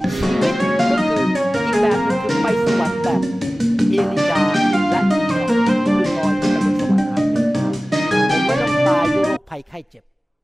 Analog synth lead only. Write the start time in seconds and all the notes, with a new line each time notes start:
0.42 C5
0.59 C#5
0.79 F5
0.98 D#5
1.35 C#5
1.54 A#4
1.73 G#4
1.92 A#4
2.10 C5
2.30 A#4
4.17 D5
4.35 D#5
4.54 G5
4.73 F5
5.10 D#5
5.30 C5
5.49 A#4
5.69 C5
5.87 D5
6.05 C5
7.92 D#5
8.11 G#5
8.30 G5
8.49 D5
9.24 D#5